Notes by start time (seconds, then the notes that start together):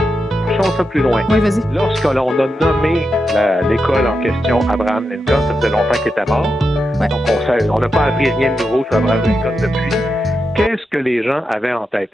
Already playing: A4 C#5
0.00 A1 E4 G#4 A4
0.31 A1 B4
0.47 E4 G#4 A4 C#5
0.62 C#5, clap, tambourine
0.96 B1 E4 G#4 A4 C#5
1.13 A4
1.30 A1 E4 G#4 A4 C#5, kick
1.63 G#1
1.79 E4 G#4 A4
1.96 clap, tambourine
2.28 E4 G#4 A4 C#5
2.62 E1 E4 G#4 B4 E5, kick
2.95 B4
3.12 E4 G#4 B4 E5
3.28 C#5, clap, tambourine
3.62 E1 E4 G#4 B4 E5
3.79 B4
3.94 G#3 E4 G#4 B4 E5, kick
4.11 B3
4.28 E1 C#4
4.44 B3 E4 G#4 B4 E5
4.61 kick, snare
5.27 D2 F#4 A4 C#5 D5, kick, crash
5.61 B4, tambourine
5.77 F#4 A4 C#5 D5
5.93 C#5, clap, tambourine
6.26 D2 F#4 A4 C#5 D5, tambourine
6.44 A4
6.61 D3 A4, kick
6.76 F#4 A4 D5
6.94 D2, tambourine
7.11 B4
7.26 F#4 A4 C#5 D5, clap, tambourine
7.60 G#1, tambourine
7.93 A1 E4 A4 B4 E5, kick
8.25 B4, tambourine
8.42 E4 A4 B4 E5
8.58 C#5, clap, tambourine
8.92 A1 B3 E4 A4 B4 E5, tambourine
9.09 A3 B4
9.24 F#3 A4, kick
9.41 E3 E4 A4 E5
9.58 B1, tambourine
9.75 B4
9.91 E4 A4 B4 E5, clap, tambourine
10.25 F#1, tambourine
10.58 E1 E4 G#4 B4 D5, kick